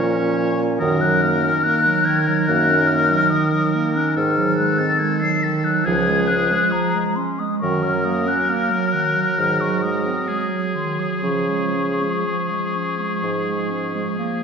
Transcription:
0.00 0.80 A#2 medium
0.00 0.62 F3 medium
0.00 0.79 C#4 medium
0.00 0.63 C#5 medium
0.79 1.51 F#2 medium
0.79 5.86 D#3 medium
0.79 1.03 D#3 medium
0.79 4.12 A#4 medium
0.79 1.02 D#6 medium
1.01 1.24 F#3 medium
1.01 1.23 F#6 medium
1.22 1.46 A#3 medium
1.22 1.65 F6 medium
1.45 1.67 C#4 soft
1.63 1.88 A#3 medium
1.63 2.07 F#6 medium
1.86 2.08 F#3 medium
2.05 2.30 D#3 medium
2.05 2.48 G#6 medium
2.28 2.47 F#3 soft
2.47 3.17 F#2 medium
2.47 2.71 A#3 medium
2.47 2.89 F#6 medium
2.69 2.91 C#4 soft
2.87 3.13 A#3 medium
2.87 3.31 F6 medium
3.11 3.34 F#3 medium
3.30 3.55 D#3 medium
3.30 3.72 D#6 medium
3.54 3.76 F#3 soft
3.75 3.97 A#3 medium
3.95 4.17 C#4 medium
3.95 4.18 F#6 medium
4.16 4.86 G#2 medium
4.16 4.39 D#3 medium
4.16 5.87 A4 medium
4.16 4.57 F6 medium
4.37 4.60 F#3 medium
4.57 4.81 G#3 soft
4.57 4.80 F#6 medium
4.78 5.02 C4 soft
4.78 5.01 A6 medium
4.99 5.23 G#3 medium
4.99 5.21 G#6 medium
5.22 5.44 F#3 soft
5.22 5.45 C7 medium
5.42 5.66 D#3 medium
5.42 5.66 A6 medium
5.64 5.86 F#3 soft
5.64 5.86 F#6 medium
5.85 6.58 C#2 medium
5.85 7.33 F3 medium
5.85 6.09 F3 medium
5.85 7.34 G#4 medium
5.85 6.29 G#6 medium
6.07 6.31 G#3 medium
6.27 6.52 C#4 soft
6.27 6.73 F#6 medium
6.51 6.74 G#3 medium
6.72 6.96 F3 medium
6.72 7.17 A#5 medium
6.95 7.18 G#3 soft
7.16 7.41 C#4 medium
7.16 7.40 C6 medium
7.39 7.61 G#3 medium
7.39 7.59 D#6 medium
7.60 8.35 F#2 medium
7.60 7.84 D#3 medium
7.60 11.19 F#3 medium
7.60 10.29 A#4 medium
7.60 7.84 C#6 medium
7.83 8.07 F#3 medium
7.83 8.06 F6 medium
8.05 8.29 A#3 soft
8.05 8.29 D#6 medium
8.27 8.51 C#4 soft
8.27 8.51 F#6 medium
8.49 8.73 A#3 medium
8.49 8.94 F6 medium
8.71 8.95 F#3 soft
8.93 9.18 D#3 soft
8.93 9.39 F#6 medium
9.16 9.38 F#3 soft
9.38 10.13 G#2 medium
9.38 9.62 D#3 soft
9.38 9.62 F6 medium
9.60 9.84 F#3 soft
9.60 9.84 C#6 medium
9.82 10.07 G#3 soft
9.82 10.47 D#6 medium
10.06 10.30 C4 soft
10.28 10.53 G#3 soft
10.28 14.44 G#4 soft
10.51 10.77 F#3 soft
10.75 11.00 D#3 soft
10.75 11.01 C6 medium
10.99 11.23 F#3 soft
10.99 11.23 D#6 soft
11.23 12.08 C#3 medium
11.23 14.44 F3 soft
11.23 11.51 F3 soft
11.23 14.15 C#6 medium
11.49 11.77 G#3 soft
11.75 12.02 C#4 soft
12.01 12.27 G#3 soft
12.26 12.53 F3 soft
12.51 12.76 G#3 soft
12.75 13.00 C#4 soft
12.99 13.22 G#3 soft
13.23 14.03 G#2 soft
13.23 13.48 F3 soft
13.47 13.72 G#3 soft
13.70 13.96 C#4 soft
13.94 14.17 G#3 soft
14.18 14.44 A#3 medium

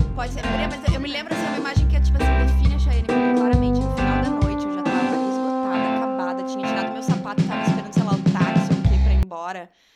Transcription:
0.00 0.38 F1 loud
0.26 closed hi-hat soft
0.43 0.68 F1 medium
0.43 0.64 A3 medium
0.43 0.64 C4 medium
0.43 0.65 F4 loud
0.43 closed hi-hat medium
0.70 closed hi-hat medium
0.88 kick loud
0.88 cross-stick loud
0.88 closed hi-hat medium
1.31 1.53 A3 medium
1.31 1.53 C4 medium
1.31 1.53 F4 loud
1.31 open hi-hat medium
1.31 low bongo medium
1.57 high bongo medium
1.76 2.16 C2 loud
1.76 kick loud
1.76 closed hi-hat medium
2.19 2.99 C2 medium
2.19 2.41 C4 medium
2.19 2.41 E4 medium
2.19 2.41 G4 loud
2.19 closed hi-hat medium
2.19 high bongo soft
2.48 closed hi-hat medium
2.65 kick loud
2.65 cross-stick loud
2.65 closed hi-hat loud
2.93 closed hi-hat medium
3.09 3.83 B3 medium
3.09 3.30 C4 medium
3.09 3.30 E4 medium
3.09 3.30 G4 medium
3.09 closed hi-hat medium
3.09 high bongo medium
3.37 closed hi-hat medium
3.37 high bongo medium
3.53 3.93 G1 loud
3.53 kick loud
3.53 closed hi-hat medium
3.81 4.27 C4 medium
3.81 closed hi-hat soft
3.97 4.23 G1 medium
3.97 4.19 B3 medium
3.97 4.19 D4 medium
3.97 4.19 G4 medium
3.97 cross-stick medium
3.97 closed hi-hat medium
4.25 4.89 D4 loud
4.25 closed hi-hat soft
4.41 kick loud
4.41 cross-stick loud
4.41 closed hi-hat loud
4.85 5.07 B3 medium
4.85 7.97 C4 medium
4.85 5.07 D4 medium
4.85 5.07 G4 medium
4.85 open hi-hat medium
4.85 low bongo medium
5.12 high bongo medium
5.74 5.95 A3 medium
5.74 5.95 C4 medium
5.74 5.96 F4 medium
6.63 6.84 A3 medium
6.63 6.84 C4 medium
6.63 6.85 F4 medium
7.08 snare medium
7.38 snare medium
7.51 7.72 A3 medium
7.51 7.73 C4 medium
7.51 7.73 F4 medium
7.67 snare medium
7.96 snare medium
8.11 snare medium
8.26 snare medium
8.40 8.61 A3 medium
8.40 8.61 C4 medium
8.40 8.61 F4 medium
8.40 snare medium
8.56 snare loud
8.71 snare medium
8.85 9.23 C2 loud
8.85 kick loud
8.85 crash medium

